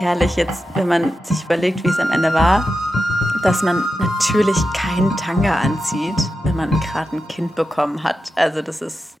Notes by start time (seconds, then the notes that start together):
0.12 taiko high
0.21 taiko rim, taiko, taiko high, high woodblock
0.38 taiko high
0.48 taiko rim, taiko high, high woodblock
0.75 taiko rim, taiko high, high woodblock
0.93 taiko high
1.02 taiko rim, taiko high
1.19 taiko high
1.30 taiko mid, taiko high, high woodblock
1.48 taiko high
1.58 taiko high
1.75 taiko high
1.85 F6, taiko mid, taiko high, high woodblock
2.04 taiko high
2.14 taiko high
2.30 taiko high
2.38 D#6, taiko, taiko low-mid, taiko high, high woodblock
2.57 taiko low-mid, taiko high
2.67 taiko low-mid, taiko high, high woodblock
2.85 taiko high
2.93 F6, taiko low-mid, taiko high, high woodblock
3.10 taiko low-mid, taiko high
3.21 taiko low-mid, taiko high
3.38 taiko high
3.44 D#6 F6, taiko low-mid, high woodblock
3.49 taiko high
3.66 taiko high
3.76 taiko high
3.93 taiko high
4.00 C6, taiko low-mid, taiko high, high woodblock
4.19 taiko high
4.29 taiko low-mid, taiko high
4.46 taiko high
4.54 A#5, taiko, taiko low-mid, taiko mid, taiko high, high woodblock
4.74 taiko high
4.84 taiko high, high woodblock
4.99 taiko low-mid, taiko mid
5.10 taiko high, high woodblock
5.27 taiko high
5.34 F5 G#5, taiko, taiko low-mid, taiko mid, taiko high
5.54 taiko high
5.62 A#5, taiko low-mid, taiko mid, taiko high, high woodblock
5.82 taiko high
5.92 taiko high
6.08 taiko high
6.17 taiko low-mid, taiko mid, taiko high, high woodblock
6.34 taiko high
6.45 taiko, taiko low-mid, taiko mid, taiko high
6.61 taiko high
6.71 A#5, taiko, taiko low-mid, taiko mid, taiko high, high woodblock